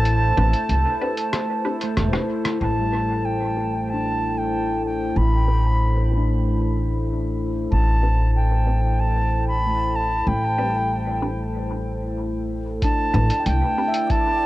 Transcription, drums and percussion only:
0, 0, Header, 1, 2, 480
1, 0, Start_track
1, 0, Key_signature, 0, "minor"
1, 0, Tempo, 638298
1, 41, Time_signature, 4, 2, 24, 8
1, 10872, End_track
2, 0, Start_track
2, 0, Title_t, "Drums"
2, 39, Note_on_c, 9, 42, 44
2, 115, Note_off_c, 9, 42, 0
2, 401, Note_on_c, 9, 42, 58
2, 476, Note_off_c, 9, 42, 0
2, 522, Note_on_c, 9, 42, 41
2, 597, Note_off_c, 9, 42, 0
2, 882, Note_on_c, 9, 42, 53
2, 958, Note_off_c, 9, 42, 0
2, 1000, Note_on_c, 9, 37, 90
2, 1000, Note_on_c, 9, 42, 43
2, 1075, Note_off_c, 9, 37, 0
2, 1075, Note_off_c, 9, 42, 0
2, 1362, Note_on_c, 9, 42, 54
2, 1437, Note_off_c, 9, 42, 0
2, 1481, Note_on_c, 9, 37, 62
2, 1481, Note_on_c, 9, 42, 44
2, 1556, Note_off_c, 9, 37, 0
2, 1556, Note_off_c, 9, 42, 0
2, 1604, Note_on_c, 9, 37, 62
2, 1679, Note_off_c, 9, 37, 0
2, 1842, Note_on_c, 9, 37, 85
2, 1842, Note_on_c, 9, 42, 52
2, 1917, Note_off_c, 9, 37, 0
2, 1917, Note_off_c, 9, 42, 0
2, 9641, Note_on_c, 9, 42, 41
2, 9642, Note_on_c, 9, 36, 108
2, 9716, Note_off_c, 9, 42, 0
2, 9717, Note_off_c, 9, 36, 0
2, 10002, Note_on_c, 9, 42, 56
2, 10077, Note_off_c, 9, 42, 0
2, 10122, Note_on_c, 9, 42, 42
2, 10198, Note_off_c, 9, 42, 0
2, 10482, Note_on_c, 9, 42, 52
2, 10557, Note_off_c, 9, 42, 0
2, 10602, Note_on_c, 9, 36, 109
2, 10603, Note_on_c, 9, 42, 43
2, 10677, Note_off_c, 9, 36, 0
2, 10678, Note_off_c, 9, 42, 0
2, 10872, End_track
0, 0, End_of_file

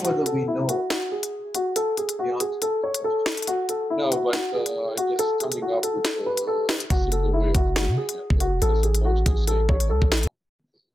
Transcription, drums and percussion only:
0, 0, Header, 1, 2, 480
1, 0, Start_track
1, 0, Key_signature, 3, "minor"
1, 0, Tempo, 428571
1, 52, Time_signature, 4, 2, 24, 8
1, 11507, End_track
2, 0, Start_track
2, 0, Title_t, "Drums"
2, 51, Note_on_c, 9, 42, 83
2, 163, Note_off_c, 9, 42, 0
2, 291, Note_on_c, 9, 42, 74
2, 403, Note_off_c, 9, 42, 0
2, 771, Note_on_c, 9, 42, 83
2, 883, Note_off_c, 9, 42, 0
2, 1011, Note_on_c, 9, 38, 119
2, 1011, Note_on_c, 9, 42, 76
2, 1123, Note_off_c, 9, 38, 0
2, 1123, Note_off_c, 9, 42, 0
2, 1378, Note_on_c, 9, 42, 85
2, 1490, Note_off_c, 9, 42, 0
2, 1731, Note_on_c, 9, 42, 82
2, 1843, Note_off_c, 9, 42, 0
2, 1970, Note_on_c, 9, 42, 83
2, 2082, Note_off_c, 9, 42, 0
2, 2211, Note_on_c, 9, 42, 46
2, 2323, Note_off_c, 9, 42, 0
2, 2338, Note_on_c, 9, 42, 75
2, 2450, Note_off_c, 9, 42, 0
2, 2691, Note_on_c, 9, 42, 82
2, 2803, Note_off_c, 9, 42, 0
2, 2931, Note_on_c, 9, 42, 77
2, 3043, Note_off_c, 9, 42, 0
2, 3298, Note_on_c, 9, 42, 84
2, 3410, Note_off_c, 9, 42, 0
2, 3651, Note_on_c, 9, 38, 123
2, 3651, Note_on_c, 9, 42, 47
2, 3715, Note_off_c, 9, 42, 0
2, 3715, Note_on_c, 9, 42, 58
2, 3763, Note_off_c, 9, 38, 0
2, 3778, Note_off_c, 9, 42, 0
2, 3778, Note_on_c, 9, 42, 67
2, 3835, Note_off_c, 9, 42, 0
2, 3835, Note_on_c, 9, 42, 77
2, 3891, Note_off_c, 9, 42, 0
2, 3891, Note_on_c, 9, 42, 83
2, 4003, Note_off_c, 9, 42, 0
2, 4131, Note_on_c, 9, 42, 72
2, 4243, Note_off_c, 9, 42, 0
2, 4612, Note_on_c, 9, 42, 78
2, 4724, Note_off_c, 9, 42, 0
2, 4851, Note_on_c, 9, 38, 125
2, 4851, Note_on_c, 9, 42, 79
2, 4963, Note_off_c, 9, 38, 0
2, 4963, Note_off_c, 9, 42, 0
2, 5219, Note_on_c, 9, 42, 86
2, 5331, Note_off_c, 9, 42, 0
2, 5572, Note_on_c, 9, 42, 83
2, 5684, Note_off_c, 9, 42, 0
2, 5811, Note_on_c, 9, 42, 86
2, 5923, Note_off_c, 9, 42, 0
2, 6052, Note_on_c, 9, 42, 63
2, 6164, Note_off_c, 9, 42, 0
2, 6178, Note_on_c, 9, 42, 64
2, 6290, Note_off_c, 9, 42, 0
2, 6532, Note_on_c, 9, 42, 81
2, 6644, Note_off_c, 9, 42, 0
2, 6771, Note_on_c, 9, 38, 72
2, 6772, Note_on_c, 9, 42, 75
2, 6883, Note_off_c, 9, 38, 0
2, 6884, Note_off_c, 9, 42, 0
2, 7139, Note_on_c, 9, 42, 83
2, 7251, Note_off_c, 9, 42, 0
2, 7491, Note_on_c, 9, 38, 121
2, 7491, Note_on_c, 9, 42, 49
2, 7491, Note_on_c, 9, 46, 58
2, 7603, Note_off_c, 9, 38, 0
2, 7603, Note_off_c, 9, 42, 0
2, 7603, Note_off_c, 9, 46, 0
2, 7619, Note_on_c, 9, 42, 77
2, 7731, Note_off_c, 9, 42, 0
2, 7731, Note_on_c, 9, 36, 122
2, 7732, Note_on_c, 9, 42, 85
2, 7843, Note_off_c, 9, 36, 0
2, 7844, Note_off_c, 9, 42, 0
2, 7972, Note_on_c, 9, 42, 75
2, 8084, Note_off_c, 9, 42, 0
2, 8451, Note_on_c, 9, 42, 82
2, 8452, Note_on_c, 9, 36, 94
2, 8563, Note_off_c, 9, 42, 0
2, 8564, Note_off_c, 9, 36, 0
2, 8691, Note_on_c, 9, 38, 122
2, 8691, Note_on_c, 9, 42, 79
2, 8803, Note_off_c, 9, 38, 0
2, 8803, Note_off_c, 9, 42, 0
2, 9059, Note_on_c, 9, 42, 88
2, 9171, Note_off_c, 9, 42, 0
2, 9299, Note_on_c, 9, 36, 88
2, 9411, Note_off_c, 9, 36, 0
2, 9412, Note_on_c, 9, 42, 85
2, 9524, Note_off_c, 9, 42, 0
2, 9651, Note_on_c, 9, 42, 87
2, 9763, Note_off_c, 9, 42, 0
2, 9892, Note_on_c, 9, 42, 46
2, 10004, Note_off_c, 9, 42, 0
2, 10019, Note_on_c, 9, 42, 73
2, 10131, Note_off_c, 9, 42, 0
2, 10372, Note_on_c, 9, 36, 97
2, 10372, Note_on_c, 9, 42, 80
2, 10484, Note_off_c, 9, 36, 0
2, 10484, Note_off_c, 9, 42, 0
2, 10611, Note_on_c, 9, 42, 76
2, 10723, Note_off_c, 9, 42, 0
2, 10851, Note_on_c, 9, 36, 90
2, 10963, Note_off_c, 9, 36, 0
2, 10978, Note_on_c, 9, 42, 87
2, 11090, Note_off_c, 9, 42, 0
2, 11219, Note_on_c, 9, 36, 87
2, 11331, Note_off_c, 9, 36, 0
2, 11331, Note_on_c, 9, 38, 126
2, 11331, Note_on_c, 9, 42, 47
2, 11394, Note_off_c, 9, 42, 0
2, 11394, Note_on_c, 9, 42, 59
2, 11443, Note_off_c, 9, 38, 0
2, 11458, Note_off_c, 9, 42, 0
2, 11458, Note_on_c, 9, 42, 68
2, 11507, Note_off_c, 9, 42, 0
2, 11507, End_track
0, 0, End_of_file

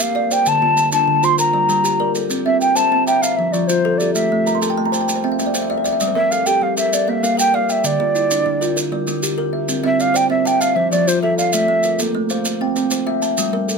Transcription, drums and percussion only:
0, 0, Header, 1, 2, 480
1, 0, Start_track
1, 0, Tempo, 307535
1, 727, Time_signature, 12, 3, 24, 8
1, 21502, End_track
2, 0, Start_track
2, 0, Title_t, "Drums"
2, 0, Note_on_c, 9, 70, 81
2, 150, Note_off_c, 9, 70, 0
2, 484, Note_on_c, 9, 70, 58
2, 640, Note_off_c, 9, 70, 0
2, 716, Note_on_c, 9, 70, 70
2, 872, Note_off_c, 9, 70, 0
2, 1204, Note_on_c, 9, 70, 57
2, 1360, Note_off_c, 9, 70, 0
2, 1437, Note_on_c, 9, 70, 71
2, 1593, Note_off_c, 9, 70, 0
2, 1921, Note_on_c, 9, 70, 59
2, 2077, Note_off_c, 9, 70, 0
2, 2159, Note_on_c, 9, 70, 74
2, 2315, Note_off_c, 9, 70, 0
2, 2641, Note_on_c, 9, 70, 55
2, 2797, Note_off_c, 9, 70, 0
2, 2882, Note_on_c, 9, 70, 72
2, 3038, Note_off_c, 9, 70, 0
2, 3355, Note_on_c, 9, 70, 53
2, 3511, Note_off_c, 9, 70, 0
2, 3595, Note_on_c, 9, 70, 70
2, 3751, Note_off_c, 9, 70, 0
2, 4075, Note_on_c, 9, 70, 50
2, 4231, Note_off_c, 9, 70, 0
2, 4309, Note_on_c, 9, 70, 60
2, 4465, Note_off_c, 9, 70, 0
2, 4797, Note_on_c, 9, 70, 59
2, 4953, Note_off_c, 9, 70, 0
2, 5043, Note_on_c, 9, 70, 69
2, 5199, Note_off_c, 9, 70, 0
2, 5519, Note_on_c, 9, 70, 53
2, 5675, Note_off_c, 9, 70, 0
2, 5760, Note_on_c, 9, 70, 71
2, 5917, Note_off_c, 9, 70, 0
2, 6244, Note_on_c, 9, 70, 53
2, 6400, Note_off_c, 9, 70, 0
2, 6481, Note_on_c, 9, 70, 74
2, 6637, Note_off_c, 9, 70, 0
2, 6973, Note_on_c, 9, 70, 52
2, 7129, Note_off_c, 9, 70, 0
2, 7213, Note_on_c, 9, 70, 72
2, 7369, Note_off_c, 9, 70, 0
2, 7703, Note_on_c, 9, 70, 60
2, 7860, Note_off_c, 9, 70, 0
2, 7937, Note_on_c, 9, 70, 72
2, 8093, Note_off_c, 9, 70, 0
2, 8416, Note_on_c, 9, 70, 51
2, 8572, Note_off_c, 9, 70, 0
2, 8654, Note_on_c, 9, 70, 76
2, 8810, Note_off_c, 9, 70, 0
2, 9133, Note_on_c, 9, 70, 55
2, 9289, Note_off_c, 9, 70, 0
2, 9368, Note_on_c, 9, 70, 71
2, 9524, Note_off_c, 9, 70, 0
2, 9859, Note_on_c, 9, 70, 59
2, 10015, Note_off_c, 9, 70, 0
2, 10088, Note_on_c, 9, 70, 68
2, 10244, Note_off_c, 9, 70, 0
2, 10569, Note_on_c, 9, 70, 64
2, 10725, Note_off_c, 9, 70, 0
2, 10817, Note_on_c, 9, 70, 78
2, 10974, Note_off_c, 9, 70, 0
2, 11296, Note_on_c, 9, 70, 58
2, 11452, Note_off_c, 9, 70, 0
2, 11535, Note_on_c, 9, 70, 80
2, 11691, Note_off_c, 9, 70, 0
2, 12007, Note_on_c, 9, 70, 60
2, 12163, Note_off_c, 9, 70, 0
2, 12240, Note_on_c, 9, 70, 76
2, 12396, Note_off_c, 9, 70, 0
2, 12725, Note_on_c, 9, 70, 53
2, 12882, Note_off_c, 9, 70, 0
2, 12968, Note_on_c, 9, 70, 77
2, 13124, Note_off_c, 9, 70, 0
2, 13454, Note_on_c, 9, 70, 63
2, 13610, Note_off_c, 9, 70, 0
2, 13690, Note_on_c, 9, 70, 76
2, 13846, Note_off_c, 9, 70, 0
2, 14160, Note_on_c, 9, 70, 57
2, 14316, Note_off_c, 9, 70, 0
2, 14405, Note_on_c, 9, 70, 78
2, 14561, Note_off_c, 9, 70, 0
2, 15117, Note_on_c, 9, 70, 67
2, 15273, Note_off_c, 9, 70, 0
2, 15606, Note_on_c, 9, 70, 57
2, 15762, Note_off_c, 9, 70, 0
2, 15849, Note_on_c, 9, 70, 72
2, 16005, Note_off_c, 9, 70, 0
2, 16337, Note_on_c, 9, 70, 67
2, 16494, Note_off_c, 9, 70, 0
2, 16565, Note_on_c, 9, 70, 80
2, 16721, Note_off_c, 9, 70, 0
2, 17048, Note_on_c, 9, 70, 62
2, 17204, Note_off_c, 9, 70, 0
2, 17293, Note_on_c, 9, 70, 81
2, 17450, Note_off_c, 9, 70, 0
2, 17770, Note_on_c, 9, 70, 59
2, 17926, Note_off_c, 9, 70, 0
2, 17992, Note_on_c, 9, 70, 85
2, 18148, Note_off_c, 9, 70, 0
2, 18466, Note_on_c, 9, 70, 63
2, 18622, Note_off_c, 9, 70, 0
2, 18716, Note_on_c, 9, 70, 76
2, 18872, Note_off_c, 9, 70, 0
2, 19192, Note_on_c, 9, 70, 63
2, 19348, Note_off_c, 9, 70, 0
2, 19432, Note_on_c, 9, 70, 81
2, 19588, Note_off_c, 9, 70, 0
2, 19915, Note_on_c, 9, 70, 57
2, 20072, Note_off_c, 9, 70, 0
2, 20146, Note_on_c, 9, 70, 82
2, 20302, Note_off_c, 9, 70, 0
2, 20636, Note_on_c, 9, 70, 54
2, 20792, Note_off_c, 9, 70, 0
2, 20875, Note_on_c, 9, 70, 74
2, 21031, Note_off_c, 9, 70, 0
2, 21363, Note_on_c, 9, 70, 54
2, 21502, Note_off_c, 9, 70, 0
2, 21502, End_track
0, 0, End_of_file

